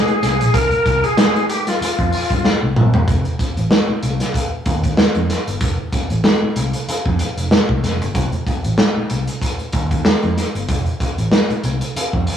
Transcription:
Already playing: G#4
0.08 closed hi-hat
0.23 C2, snare, closed hi-hat
0.41 A#1, closed hi-hat
0.54 C2 A#4, kick, closed hi-hat
0.71 closed hi-hat
0.86 C2, kick, closed hi-hat
1.04 G#4, closed hi-hat
1.17 snare, closed hi-hat
1.36 closed hi-hat
1.49 G4, closed hi-hat
1.67 F4, snare, closed hi-hat
1.81 muted fingered electric bass stroke, closed hi-hat
1.99 F2, kick, closed hi-hat
2.12 open hi-hat
2.30 G2, kick, closed hi-hat
2.44 snare
2.63 C2
2.76 A#1, mid tom
2.94 G1, floor tom
3.08 F1, kick, closed hi-hat
3.25 closed hi-hat
3.39 kick, closed hi-hat
3.57 A1, closed hi-hat
3.71 snare
3.89 muted fingered electric bass stroke
4.03 C2, closed hi-hat
4.20 snare, closed hi-hat
4.34 kick, closed hi-hat
4.66 D#2, kick, closed hi-hat
4.84 kick, closed hi-hat
4.97 snare
5.15 F2, closed hi-hat
5.30 snare, closed hi-hat
5.47 G1, closed hi-hat
5.61 F1, kick, closed hi-hat
5.93 kick, closed hi-hat
6.10 A1, closed hi-hat
6.24 snare
6.43 muted fingered electric bass stroke
6.56 C2, closed hi-hat
6.73 closed hi-hat
6.88 muted fingered electric bass stroke, closed hi-hat
7.06 F2, kick
7.19 closed hi-hat
7.37 F1, closed hi-hat
7.51 snare
7.69 C2, kick
7.83 F1, snare, closed hi-hat
8.01 G1, closed hi-hat
8.15 F1, kick, closed hi-hat
8.32 closed hi-hat
8.47 kick, closed hi-hat
8.64 A1, closed hi-hat
8.78 snare
8.97 muted fingered electric bass stroke
9.10 C2, closed hi-hat
9.27 closed hi-hat
9.42 kick, closed hi-hat
9.59 closed hi-hat
9.72 D#2, kick, closed hi-hat
9.91 kick, closed hi-hat
10.05 snare
10.22 F2, closed hi-hat
10.37 snare, closed hi-hat
10.55 G1, closed hi-hat
10.69 F1, kick, closed hi-hat
10.86 closed hi-hat
11.00 kick, closed hi-hat
11.18 A1, closed hi-hat
11.32 snare
11.50 muted fingered electric bass stroke, closed hi-hat
11.64 C2, closed hi-hat
11.81 closed hi-hat
11.96 muted fingered electric bass stroke, closed hi-hat
12.13 F2, kick
12.27 open hi-hat

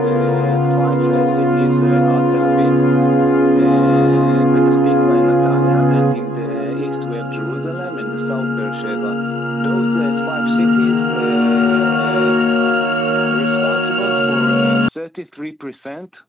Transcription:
Already playing: C#3 B3 F4 A#4
1.91 G#4
6.18 F6
7.32 A#3
10.05 D#3
10.46 F#4
11.38 C#5
13.90 C#3
14.04 G#3

